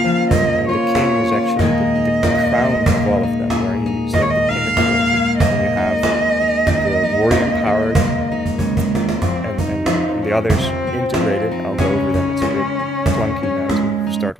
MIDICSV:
0, 0, Header, 1, 5, 480
1, 0, Start_track
1, 0, Tempo, 637620
1, 1192, Time_signature, 4, 2, 24, 8
1, 10764, End_track
2, 0, Start_track
2, 0, Title_t, "Cello"
2, 0, Program_c, 0, 42
2, 0, Note_on_c, 0, 77, 90
2, 204, Note_off_c, 0, 77, 0
2, 233, Note_on_c, 0, 75, 89
2, 485, Note_off_c, 0, 75, 0
2, 513, Note_on_c, 0, 73, 82
2, 1166, Note_off_c, 0, 73, 0
2, 1200, Note_on_c, 0, 75, 84
2, 2605, Note_off_c, 0, 75, 0
2, 3113, Note_on_c, 0, 75, 90
2, 3175, Note_on_c, 0, 73, 78
2, 3186, Note_off_c, 0, 75, 0
2, 3238, Note_on_c, 0, 75, 96
2, 3249, Note_off_c, 0, 73, 0
2, 3380, Note_on_c, 0, 77, 99
2, 3391, Note_off_c, 0, 75, 0
2, 4051, Note_off_c, 0, 77, 0
2, 4056, Note_on_c, 0, 75, 92
2, 6431, Note_off_c, 0, 75, 0
2, 6466, Note_on_c, 0, 56, 73
2, 6917, Note_off_c, 0, 56, 0
2, 6938, Note_on_c, 0, 60, 73
2, 7219, Note_on_c, 0, 63, 69
2, 7230, Note_off_c, 0, 60, 0
2, 7697, Note_on_c, 0, 61, 65
2, 7708, Note_off_c, 0, 63, 0
2, 7902, Note_off_c, 0, 61, 0
2, 7906, Note_on_c, 0, 60, 79
2, 8358, Note_off_c, 0, 60, 0
2, 8388, Note_on_c, 0, 60, 67
2, 8793, Note_off_c, 0, 60, 0
2, 8825, Note_on_c, 0, 60, 59
2, 8883, Note_on_c, 0, 61, 85
2, 8894, Note_off_c, 0, 60, 0
2, 10327, Note_on_c, 0, 56, 71
2, 10338, Note_off_c, 0, 61, 0
2, 10764, Note_off_c, 0, 56, 0
2, 10764, End_track
3, 0, Start_track
3, 0, Title_t, "Steel-string acoustic guitar"
3, 0, Program_c, 1, 25
3, 0, Note_on_c, 1, 58, 56
3, 0, Note_on_c, 1, 65, 49
3, 0, Note_on_c, 1, 68, 60
3, 32, Note_on_c, 1, 53, 53
3, 246, Note_off_c, 1, 58, 0
3, 249, Note_on_c, 1, 58, 53
3, 507, Note_off_c, 1, 65, 0
3, 519, Note_on_c, 1, 65, 57
3, 724, Note_off_c, 1, 68, 0
3, 728, Note_on_c, 1, 68, 54
3, 985, Note_off_c, 1, 65, 0
3, 994, Note_on_c, 1, 65, 56
3, 1172, Note_off_c, 1, 65, 0
3, 1194, Note_on_c, 1, 51, 65
3, 1196, Note_off_c, 1, 53, 0
3, 1203, Note_on_c, 1, 56, 57
3, 1204, Note_off_c, 1, 58, 0
3, 1207, Note_on_c, 1, 58, 58
3, 1213, Note_on_c, 1, 63, 58
3, 1214, Note_off_c, 1, 68, 0
3, 1217, Note_on_c, 1, 68, 65
3, 1467, Note_off_c, 1, 63, 0
3, 1470, Note_on_c, 1, 63, 50
3, 1680, Note_off_c, 1, 58, 0
3, 1683, Note_on_c, 1, 58, 60
3, 1938, Note_off_c, 1, 56, 0
3, 1941, Note_on_c, 1, 56, 59
3, 2161, Note_off_c, 1, 58, 0
3, 2164, Note_on_c, 1, 58, 60
3, 2431, Note_off_c, 1, 63, 0
3, 2434, Note_on_c, 1, 63, 55
3, 2636, Note_off_c, 1, 68, 0
3, 2639, Note_on_c, 1, 68, 60
3, 2903, Note_off_c, 1, 63, 0
3, 2906, Note_on_c, 1, 63, 64
3, 3110, Note_off_c, 1, 51, 0
3, 3113, Note_on_c, 1, 51, 69
3, 3388, Note_off_c, 1, 63, 0
3, 3391, Note_on_c, 1, 63, 53
3, 3586, Note_off_c, 1, 58, 0
3, 3589, Note_on_c, 1, 58, 62
3, 3612, Note_off_c, 1, 56, 0
3, 3612, Note_off_c, 1, 68, 0
3, 3863, Note_on_c, 1, 56, 62
3, 4074, Note_off_c, 1, 58, 0
3, 4077, Note_on_c, 1, 58, 55
3, 4341, Note_off_c, 1, 63, 0
3, 4344, Note_on_c, 1, 63, 57
3, 4549, Note_on_c, 1, 68, 66
3, 4824, Note_off_c, 1, 63, 0
3, 4827, Note_on_c, 1, 63, 63
3, 5005, Note_off_c, 1, 51, 0
3, 5025, Note_on_c, 1, 51, 71
3, 5291, Note_off_c, 1, 63, 0
3, 5294, Note_on_c, 1, 63, 57
3, 5499, Note_off_c, 1, 58, 0
3, 5508, Note_on_c, 1, 58, 60
3, 5531, Note_off_c, 1, 56, 0
3, 5531, Note_off_c, 1, 68, 0
3, 5771, Note_on_c, 1, 56, 61
3, 5978, Note_off_c, 1, 58, 0
3, 5987, Note_on_c, 1, 58, 56
3, 6251, Note_off_c, 1, 63, 0
3, 6260, Note_on_c, 1, 63, 53
3, 6458, Note_off_c, 1, 51, 0
3, 6461, Note_on_c, 1, 49, 59
3, 6737, Note_off_c, 1, 49, 0
3, 6743, Note_on_c, 1, 51, 62
3, 6919, Note_off_c, 1, 56, 0
3, 6923, Note_off_c, 1, 63, 0
3, 6945, Note_on_c, 1, 41, 62
3, 6948, Note_off_c, 1, 58, 0
3, 6950, Note_off_c, 1, 51, 0
3, 7220, Note_on_c, 1, 63, 44
3, 7426, Note_on_c, 1, 53, 54
3, 7908, Note_on_c, 1, 48, 51
3, 8183, Note_on_c, 1, 60, 46
3, 8377, Note_off_c, 1, 53, 0
3, 8386, Note_on_c, 1, 53, 50
3, 8389, Note_off_c, 1, 48, 0
3, 8665, Note_off_c, 1, 63, 0
3, 8668, Note_on_c, 1, 63, 54
3, 8846, Note_off_c, 1, 60, 0
3, 8868, Note_off_c, 1, 41, 0
3, 8868, Note_off_c, 1, 53, 0
3, 8871, Note_on_c, 1, 49, 63
3, 8877, Note_on_c, 1, 56, 51
3, 8884, Note_on_c, 1, 61, 55
3, 8888, Note_off_c, 1, 63, 0
3, 8891, Note_on_c, 1, 63, 51
3, 8894, Note_on_c, 1, 68, 57
3, 9148, Note_off_c, 1, 63, 0
3, 9151, Note_on_c, 1, 63, 45
3, 9340, Note_off_c, 1, 56, 0
3, 9349, Note_on_c, 1, 56, 53
3, 9621, Note_off_c, 1, 61, 0
3, 9630, Note_on_c, 1, 61, 50
3, 9832, Note_off_c, 1, 49, 0
3, 9837, Note_on_c, 1, 44, 54
3, 10102, Note_off_c, 1, 61, 0
3, 10111, Note_on_c, 1, 61, 51
3, 10304, Note_off_c, 1, 56, 0
3, 10313, Note_on_c, 1, 56, 51
3, 10585, Note_off_c, 1, 63, 0
3, 10588, Note_on_c, 1, 63, 52
3, 10764, Note_off_c, 1, 44, 0
3, 10764, Note_off_c, 1, 56, 0
3, 10764, Note_off_c, 1, 61, 0
3, 10764, Note_off_c, 1, 63, 0
3, 10764, Note_off_c, 1, 68, 0
3, 10764, End_track
4, 0, Start_track
4, 0, Title_t, "Tonewheel organ"
4, 0, Program_c, 2, 16
4, 0, Note_on_c, 2, 49, 62
4, 0, Note_on_c, 2, 58, 59
4, 0, Note_on_c, 2, 65, 72
4, 1173, Note_off_c, 2, 49, 0
4, 1174, Note_off_c, 2, 65, 0
4, 1176, Note_off_c, 2, 58, 0
4, 1195, Note_on_c, 2, 39, 68
4, 1195, Note_on_c, 2, 46, 58
4, 1196, Note_on_c, 2, 56, 70
4, 4043, Note_off_c, 2, 46, 0
4, 4072, Note_on_c, 2, 60, 57
4, 6920, Note_off_c, 2, 39, 0
4, 6921, Note_off_c, 2, 56, 0
4, 6921, Note_off_c, 2, 60, 0
4, 10764, End_track
5, 0, Start_track
5, 0, Title_t, "Cajon"
5, 132, Note_on_c, 9, 38, 22
5, 207, Note_off_c, 9, 38, 0
5, 233, Note_on_c, 9, 36, 85
5, 309, Note_off_c, 9, 36, 0
5, 715, Note_on_c, 9, 38, 81
5, 791, Note_off_c, 9, 38, 0
5, 1198, Note_on_c, 9, 36, 74
5, 1198, Note_on_c, 9, 38, 22
5, 1273, Note_off_c, 9, 36, 0
5, 1273, Note_off_c, 9, 38, 0
5, 1472, Note_on_c, 9, 38, 24
5, 1548, Note_off_c, 9, 38, 0
5, 1679, Note_on_c, 9, 36, 61
5, 1679, Note_on_c, 9, 38, 74
5, 1754, Note_off_c, 9, 36, 0
5, 1754, Note_off_c, 9, 38, 0
5, 2055, Note_on_c, 9, 38, 22
5, 2130, Note_off_c, 9, 38, 0
5, 2155, Note_on_c, 9, 36, 88
5, 2230, Note_off_c, 9, 36, 0
5, 2636, Note_on_c, 9, 38, 73
5, 2712, Note_off_c, 9, 38, 0
5, 3114, Note_on_c, 9, 36, 78
5, 3114, Note_on_c, 9, 38, 23
5, 3189, Note_off_c, 9, 36, 0
5, 3189, Note_off_c, 9, 38, 0
5, 3384, Note_on_c, 9, 38, 24
5, 3459, Note_off_c, 9, 38, 0
5, 3590, Note_on_c, 9, 36, 61
5, 3590, Note_on_c, 9, 38, 84
5, 3665, Note_off_c, 9, 36, 0
5, 3665, Note_off_c, 9, 38, 0
5, 3969, Note_on_c, 9, 38, 22
5, 4044, Note_off_c, 9, 38, 0
5, 4067, Note_on_c, 9, 36, 85
5, 4143, Note_off_c, 9, 36, 0
5, 4542, Note_on_c, 9, 38, 90
5, 4617, Note_off_c, 9, 38, 0
5, 5020, Note_on_c, 9, 36, 91
5, 5020, Note_on_c, 9, 38, 26
5, 5096, Note_off_c, 9, 36, 0
5, 5096, Note_off_c, 9, 38, 0
5, 5300, Note_on_c, 9, 38, 27
5, 5375, Note_off_c, 9, 38, 0
5, 5503, Note_on_c, 9, 36, 63
5, 5503, Note_on_c, 9, 38, 91
5, 5578, Note_off_c, 9, 36, 0
5, 5578, Note_off_c, 9, 38, 0
5, 5882, Note_on_c, 9, 38, 26
5, 5958, Note_off_c, 9, 38, 0
5, 5986, Note_on_c, 9, 36, 92
5, 6062, Note_off_c, 9, 36, 0
5, 6258, Note_on_c, 9, 38, 28
5, 6334, Note_off_c, 9, 38, 0
5, 6365, Note_on_c, 9, 36, 48
5, 6440, Note_off_c, 9, 36, 0
5, 6466, Note_on_c, 9, 36, 57
5, 6541, Note_off_c, 9, 36, 0
5, 6601, Note_on_c, 9, 36, 67
5, 6677, Note_off_c, 9, 36, 0
5, 6738, Note_on_c, 9, 38, 69
5, 6813, Note_off_c, 9, 38, 0
5, 6840, Note_on_c, 9, 38, 73
5, 6915, Note_off_c, 9, 38, 0
5, 6939, Note_on_c, 9, 36, 80
5, 6939, Note_on_c, 9, 38, 25
5, 7015, Note_off_c, 9, 36, 0
5, 7015, Note_off_c, 9, 38, 0
5, 7215, Note_on_c, 9, 36, 66
5, 7290, Note_off_c, 9, 36, 0
5, 7424, Note_on_c, 9, 38, 90
5, 7499, Note_off_c, 9, 38, 0
5, 7903, Note_on_c, 9, 36, 85
5, 7978, Note_off_c, 9, 36, 0
5, 8385, Note_on_c, 9, 38, 79
5, 8460, Note_off_c, 9, 38, 0
5, 8872, Note_on_c, 9, 36, 82
5, 8872, Note_on_c, 9, 38, 24
5, 8947, Note_off_c, 9, 36, 0
5, 8947, Note_off_c, 9, 38, 0
5, 9140, Note_on_c, 9, 36, 59
5, 9140, Note_on_c, 9, 38, 24
5, 9215, Note_off_c, 9, 36, 0
5, 9215, Note_off_c, 9, 38, 0
5, 9348, Note_on_c, 9, 38, 73
5, 9423, Note_off_c, 9, 38, 0
5, 9830, Note_on_c, 9, 36, 82
5, 9906, Note_off_c, 9, 36, 0
5, 10309, Note_on_c, 9, 38, 75
5, 10385, Note_off_c, 9, 38, 0
5, 10764, End_track
0, 0, End_of_file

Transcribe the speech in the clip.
and and the king is actually the, the, the crown of all of them, where he is like the pinnacle. When you have the warrior empowered, and and and the others integrated. I'll go over them. It's a bit clunky now to start